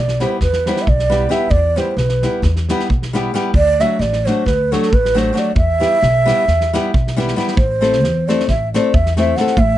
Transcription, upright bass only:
Already playing: B1
0.42 E2
0.88 B1
1.50 E2
1.97 B1
2.42 E2
2.89 B1
3.54 D2
3.99 A1
4.46 D2
4.92 A1
5.55 E2
6.02 B1
6.48 E2
6.94 B1
7.56 A1
8.03 E2
8.48 A1
8.94 E2
9.58 A1

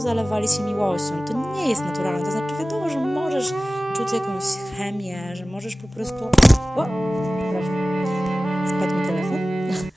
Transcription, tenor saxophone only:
0.06 B3
0.91 D4
1.35 C4
1.77 D4
2.19 D4
2.61 E4
3.04 F#4
3.47 G4
5.96 B3
6.36 C4
6.78 A3
6.84 B3
6.89 A3
7.52 E4
7.61 D4
8.04 C4
8.44 D4
9.09 E4
9.23 G4
9.30 F#4

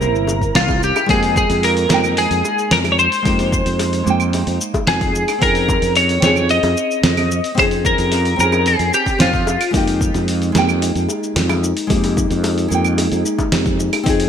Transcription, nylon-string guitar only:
Already playing: A#3 C4 E4 G4
1.06 G#3 A#3
1.11 D#4 G4
1.88 G#3 A#3
1.92 D#4 G5
3.22 G#3 A#3
3.27 D#4 G4
4.04 G#3 A#3
4.08 D#4 G5
5.39 C4 C#4
5.43 D#4 G#4
6.20 C4 C#4
6.24 D#4 G#4
7.55 C4 C#4
7.59 D#4 G#4
8.36 C4 C#4
8.40 D#4 G#4
9.19 C4 C#4 D#4 G4
9.71 G#3 A#3
9.75 D#4 G4
10.52 G#3 A#3
10.56 D#4 G5
11.87 G#3 A#3
11.91 D#4 G4
12.68 G#3 A#3 D#4
12.74 G5
14.03 C4 C#4
14.08 D#4 G#4

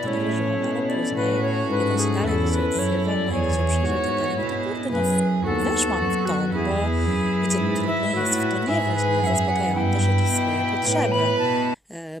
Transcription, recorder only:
0.07 C#5
0.89 D5
1.16 B4
1.43 C#5
1.71 B4
1.97 G#4
2.24 A4 B4
2.51 B4
2.79 C#5
3.06 D5
3.32 C#5
4.92 B4
5.46 A4
6.26 F#4
6.54 G#4
7.87 E5
8.16 F#4
8.68 E5
8.95 B4
9.22 F#5
9.27 E5
9.48 F#5
9.77 G5
11.12 B5
11.39 A5

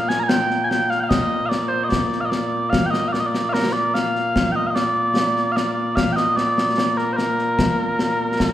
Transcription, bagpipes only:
Already playing: A#2 A#3
0.09 G#5
0.20 G#5 A#5
0.29 G5
0.64 G#5
0.69 G5
0.90 F5
1.00 F5 G5
1.09 D#5
1.46 D5 F5
1.68 C5
1.84 D#5
1.89 D5
2.21 F5
2.25 D#5
2.30 D5
2.70 F5
2.86 G5
2.90 D#5
3.08 F5
3.12 D5
3.20 D#5
3.26 D5
3.49 A#4 F5
3.72 D5
3.94 F5
4.52 D#5 G5
4.67 D#5 F5
4.75 D5
5.52 F5
5.56 D5
5.96 F5
6.12 D#5 G5
6.36 D5
6.97 A#4
7.13 A#4 C5

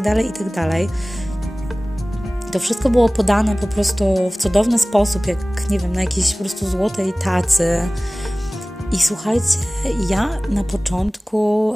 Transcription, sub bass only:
0.07 C2
0.61 F2
0.89 G1
1.70 G1
2.25 F1
2.80 A#1
3.07 C2
4.43 F1
4.98 A#1
5.25 C2
6.62 C2
7.15 F2
7.43 G1
8.80 C2
9.34 F2
9.61 G1
10.58 G1
10.98 F1

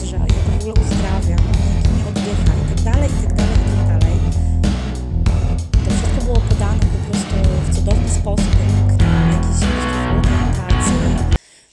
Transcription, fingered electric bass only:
Already playing: B1
0.15 E1
0.29 E1
0.45 E1
0.61 muted fingered electric bass stroke
0.76 B1
0.93 E1
1.08 E1
1.23 E1
1.39 A1
1.54 E1
1.85 E1
2.01 muted fingered electric bass stroke
2.32 E1
2.47 D2
2.62 E1
2.93 E1
3.09 E1
3.25 E1
3.42 E1
3.55 G1
4.02 E1
4.34 E1
4.64 B1
5.11 E1
5.26 E1
5.41 E1
5.57 muted fingered electric bass stroke
5.74 B1
5.87 E1
6.03 E1
6.20 E1
6.35 A1
6.51 E1
6.82 E1
7.30 E1
7.44 D2
7.62 E1
7.91 E1
8.08 E1
8.24 E1
8.38 E1
8.53 G1
9.00 E1
9.31 E1
9.62 B1
10.08 E1
10.24 E1
10.41 E1
10.70 B1
10.88 E1
11.04 E1
11.19 E1
11.32 A1

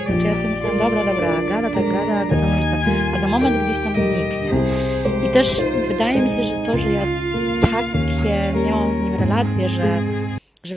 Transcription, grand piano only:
Already playing: G#3 F4 C5
0.09 A#1
0.64 G#3 A#4
1.21 F4 A#4
1.76 G#3 A#4
2.31 D#2
2.86 G3 A#4
3.42 D#4 A#4
3.97 G3 A#4
4.52 C2
5.05 G#3 C5
5.58 D#4 C5
6.15 G#3 C5
6.73 C#2
7.34 A#3 A#4
7.94 D#2
8.54 A#3 G4
9.18 G#2
9.83 G#3 G#4

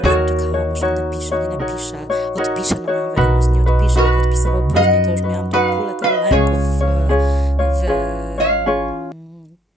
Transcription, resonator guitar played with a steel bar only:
0.05 F#4 A#4
3.97 F#4 B4
4.76 D#5 F#5
5.53 B4 F#5
5.67 F5
6.04 B4 D#5
6.32 G#4 C#5
8.40 C#5 F5

